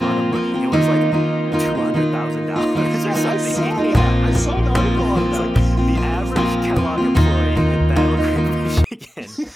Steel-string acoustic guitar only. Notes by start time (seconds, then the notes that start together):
Already playing: A#2 F3 A#3 C4 F4
0.33 F3 A#3 C4 F4
0.54 A#3 C4 F4
0.72 D#3 A#3 D#4 F4
1.12 D#3 A#3 D#4 F4
1.52 D#3 A#3 D#4 F4
1.75 A#3 D#4 F4
1.94 D#3 A#3 D#4 F4
2.56 A#3 D#4 F4
2.75 D#3 A#3 D#4 F4
3.15 D#3 A#3 D#4 F4
3.55 D#3 A#3 D#4 F4
3.77 A#3 D#4 F4
3.96 A#2 F3 A#3 C4 F4
4.35 F3 A#3 C4 F4
4.76 A#2 F3 A#3 C4 F4
4.97 A#3 C4 F4
5.15 F3 A#3 C4 F4
5.77 A#3 C4 F4
5.95 F3 A#3 C4 F4
6.36 A#2 F3 A#3 C4 F4
6.76 F3 A#3 C4 F4
6.97 A#3 C4 F4
7.15 D#3 A#3 D#4 F4
7.55 D#3 A#3 D#4 F4
7.96 D#3 A#3 D#4 F4
8.17 A#3 D#4 F4
8.36 D#3 A#3 D#4 F4